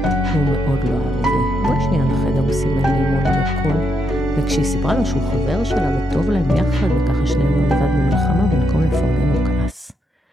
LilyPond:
<<
  \new Staff \with { instrumentName = "Felt piano" } { \time 4/4 \key fis \phrygian \tempo 4 = 74 << { fis''4. b''8 a''4. g''8 | fis''2 e''4 fis''8 r8 | d''4. g''8 fis''4 e''4 | } \\ { fis,8 <cis' a'>8 <fis' a'>8 <cis' a'>8 cis8 <cis' a'>8 <fis' a'>8 <cis' a'>8 | fis,8 <cis' a'>8 <fis' a'>8 <cis' a'>8 cis'8 <cis' a'>8 <fis' a'>8 <cis' a'>8 | b,,8 <b b'>8 <fis' b'>8 <b b'>8 fis,8 <b b'>8 <fis' b'>8 <b b'>8 | } >> }
  \new Staff \with { instrumentName = "Ambient pad" } { \time 4/4 \key fis \phrygian <fis cis' a'>1 | <fis' a' cis''>1 | <fis b b'>1 | }
  \new Staff \with { instrumentName = "Cello" } { \time 4/4 \key fis \phrygian cis'4 b4 a4 cis'4 | fis'8 e'8 d'8 cis'8 b8 cis'4. | d'2 b8 cis'8 d'4 | }
  \new Staff \with { instrumentName = "Sub bass" } { \clef bass \time 4/4 \key fis \phrygian fis,,1 | fis,,1 | b,,1 | }
>>